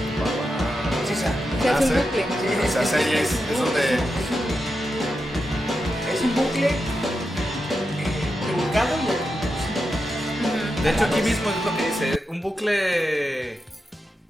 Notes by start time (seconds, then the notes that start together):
Already playing: D2 D3 F#3 A3 D4 F#4
0.09 A3 A4
0.17 kick
0.25 A2 D4 D5, snare, crash
0.41 A2 D3 F#3 A3 D4 F#4
0.56 D2 D3 E3 F#3 A3 D4 E4, kick, crash
0.60 F#4
0.75 D2
0.85 kick
0.91 D2 G#3 G#4, snare, crash
1.06 D2 D3 A3 D4
1.25 D2 F#3 F#4, kick, crash
1.43 D2 E3 E4
1.52 kick
1.58 A#1 D4 D5, snare, crash
1.74 D3 F#3 A3 D4 D#4 F#4 D#5
1.91 B1 B2 F#3 B3 D#4 F#4, kick, snare
2.11 B1, snare
2.29 B1, snare
2.42 B1 B2 F#3 B3
2.46 snare
2.62 B1, kick, snare
2.81 snare
2.97 F#2, snare
3.11 F#2 F#3 B3 D#4 F#4, snare
3.15 B2
3.28 E1 E2 B2 E3 G#3 B3, kick, crash
3.44 E2 B2 E3 G#3 E4 C#5, crash
3.49 E1
3.61 E2 B2 E3 G#3 B3 E4 C#5
3.65 E1, snare, crash
3.79 E2 B2 E3 G#3 E4 C#5, crash
3.95 E1 E2 B2 E3 G#3 G#4, kick, crash
4.00 B4
4.11 E2 B2 E3 G#3 G#4
4.16 B3 B4, kick, crash
4.30 C#2 E2 B2 E3 G#3 G#4 B4, snare, crash
4.48 D2 D3 A3 D4 A4, kick, crash
4.64 D2 D3 A3 D4, crash
4.83 D3 A3, crash
4.98 D2 D3 A3 D4, snare, crash
5.16 D2 D3 A3, crash
5.32 D2 D3 A3, kick, crash
5.49 D3 A3 D4, kick, crash
5.65 G#1 D3 A3, snare, crash
5.81 A1 A2 E3 A3, kick
5.85 A2 E3 A3 B4, crash
5.98 A1 A2 E3 A3, crash
6.18 A1 A2 E3, crash
6.32 A1 A2 E3 A3, snare, crash
6.36 A4
6.52 A2 E3 G4, crash
6.67 A1 A2 E3, kick, crash
6.74 E4
6.84 A2 E3 A3, kick, crash
6.91 E4
7.00 A2 E3, snare, crash
7.04 E1
7.18 F#2 A2 E3, crash
7.35 G1 G2 D3 G3, kick, crash
7.52 G2 D3, crash
7.69 G1 G2 D3 G3, snare, crash
7.88 G1 G2 D3, crash
8.04 G1 G2 D3, kick, crash
8.22 G2 D3 G3, kick, crash
8.39 G1 G2 D3, snare
8.55 D2 G2 D3, snare
8.62 G5
8.72 E1 E2 B2 E3 G#3 B3 D5, kick, crash
8.83 G5
8.88 E1 E2 B2 E3 G#3, crash
8.95 G5
9.05 E1 E2 B2 E3 G#3 B3 D5, snare, crash
9.19 E3 G5
9.23 E2 B2 G#3, crash
9.30 G5
9.40 E1 E2 B2 E3 G#3 D5, kick, crash
9.51 G5
9.56 E2 B2 E3 G#3 B3, kick, crash
9.64 E5
9.74 B1 E2 B2 E3 G#3, snare, crash
9.91 D2 D3 A3 D4, kick, crash
10.08 D2 D3 A3 D4, crash
10.24 D3 A3, crash
10.41 D2 D3 A3 D4, snare, crash
10.58 D2 D3 A3, crash
10.74 D2 D3 A3 B4, kick, crash
10.91 D3 A3 D4 A4, kick, crash
11.09 G#1 D3 A3 D5, snare, crash
11.26 A1 A2 E3 A3, kick, crash
11.43 A1 A2 E3 A3 A5, crash
11.60 A1 A2 E3 A5, crash
11.76 A1 A2 E3 A3, snare, crash
11.96 A2 E3, crash
12.11 A2 E3